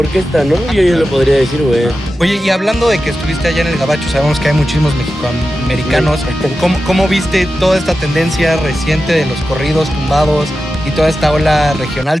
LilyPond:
<<
  \new Staff \with { instrumentName = "Overdriven electric guitar" } { \time 4/4 \key ees \mixolydian \tempo 4 = 180 r1 | r2 r8 <c' c''>4 <ees' ees''>8~ | <ees' ees''>4. <f' f''>8 <ees' ees''>8 <ees' ees''>8 <c' c''>8 <bes bes'>8~ | <bes bes'>2~ <bes bes'>8 <c' c''>4 <ees' ees''>8~ |
<ees' ees''>8 <ees' ees''>4 <f' f''>4 <ees' ees''>8 <ees' ees''>8. <des' des''>16 | <ees' ees''>8 <f' f''>4 <ees' ees''>4 <ees' ees''>8 <f' f''>8 <g' g''>8~ | <g' g''>4. <aes' aes''>8 <g' g''>8 <e' e''>4 <g' g''>8~ | <g' g''>4. <aes' aes''>8 <g' g''>8 <c' c''>4 <ees' ees''>8~ |
<ees' ees''>4. <f' f''>8 <ees' ees''>8 <c' c''>4 <bes bes'>8 | }
  \new Staff \with { instrumentName = "Distorted electric guitar" } { \clef bass \time 4/4 \key ees \mixolydian <f aes c' f'>2.~ <f aes c' f'>8 <c ees g c' g'>8~ | <c ees g c' g'>2 r2 | <ees g bes ees'>2.~ <ees g bes ees'>8 <ees g bes ees'>8 | <ees g bes ees'>2.~ <ees g bes ees'>8 <ees g bes ees'>8 |
<ees g bes ees'>2.~ <ees g bes ees'>8 <ees g bes ees'>8 | <ees g bes ees'>2.~ <ees g bes ees'>8 <c g c' e'>8~ | <c g c' e'>2. <c g c' e'>8 <c g c' e'>8~ | <c g c' e'>2. <c g c' e'>8 r8 |
<aes, ees aes c' ees'>2.~ <aes, ees aes c' ees'>8 <aes, ees aes c' ees'>8 | }
  \new Staff \with { instrumentName = "Distorted electric guitar" } { \clef bass \time 4/4 \key ees \mixolydian <f, c f>8 <f, c>8 <f, c>8 <f, c f>8 <f, c>8 <f, c>8 <f, c f>8 <c g c'>8 | <c g c'>8 <c g>8 <c g>8 <c g c'>8 r2 | <ees bes ees'>4. <ees bes ees'>4. <ees bes ees'>4 | <ees bes ees'>4. <ees bes ees'>4. <ees bes ees'>4 |
<ees bes ees'>4. <ees bes ees'>4. <ees bes ees'>4 | <ees bes ees'>4. <ees bes ees'>4. <ees bes ees'>8 <c g c'>8~ | <c g c'>4 <c g c'>4. <c g c'>4 <c g c'>8~ | <c g c'>4 <c g c'>4. <c g c'>4 r8 |
<aes, ees aes>4. <aes, ees aes>4. <aes, ees aes>4 | }
  \new Staff \with { instrumentName = "Distorted electric guitar" } { \clef bass \time 4/4 \key ees \mixolydian <f, c f>8 <f, c>8 <f, c>8 <f, c f>8 <f, c>8 <f, c>8 <f, c f>8 <c g c'>8 | <c g c'>8 <c g>8 <c g>8 <c g c'>8 r2 | <ees bes ees'>2.~ <ees bes ees'>8 <ees bes ees'>8 | <ees bes ees'>2.~ <ees bes ees'>8 <ees bes ees'>8 |
<ees bes ees'>2.~ <ees bes ees'>8 <ees bes ees'>8 | <ees bes ees'>2.~ <ees bes ees'>8 <c g c'>8~ | <c g c'>2. <c g c'>8 <c g c'>8~ | <c g c'>2. <c g c'>8 r8 |
<aes, ees aes>2.~ <aes, ees aes>8 <aes, ees aes>8 | }
  \new Staff \with { instrumentName = "Picked electric bass" } { \clef bass \time 4/4 \key ees \mixolydian f,,8 f,,8 f,,8 f,8 f,,8 ees,8 bes,,8 c,8 | c,8 c,8 g,8 c,8 r2 | ees,8 des8 ees,8 des8 ees,4 bes,8 ees,8 | ees,4 ees,8 bes,8 ees,8 ees,8 ees,8 ees,8 |
ees,8 des8 ees,8 des8 ees,4 bes,8 ees,8 | ees,4 ees,8 bes,8 ees,8 ees,8 ees,8 c,8 | c,8 bes,8 c,8 bes,8 c,4 g,8 c,8 | c,4 c,8 g,8 c,8 c,8 c,8 bes,,8 |
aes,,8 f,8 aes,,8 f,8 aes,,4 ees,8 aes,,8 | }
  \new DrumStaff \with { instrumentName = "Drums" } \drummode { \time 4/4 <hho bd>8 hho8 <hho sn>8 <hho bd>8 <hho bd>8 hho8 <hho sn>8 <hho bd>8 | hho8 hho8 <hho sn>8 <hho bd>8 <cymc bd>4 r4 | <cymc bd>8. bd16 <hho sn>8 bd8 <hho bd>8 bd8 <hho sn>4 | <hho bd>8. bd16 <hho sn>8 bd8 <hho bd>8 bd8 <hho sn>4 |
<hho bd>8. bd16 <hho sn>8 bd8 <hho bd>8 bd8 <hho sn>4 | <hho bd>8. bd16 <hho sn>8 bd8 <hho bd>8 bd8 <hho sn>8 <cymc bd>8 | r8. bd16 <hho sn>8 bd8 <hho bd>8 bd8 <hho sn>4 | <hho bd>8. bd16 <hho sn>8 bd8 <hho bd>8 bd8 <hho sn>4 |
<hho bd>8. bd16 <hho sn>8 bd8 <hho bd>8 bd8 <hho sn>4 | }
>>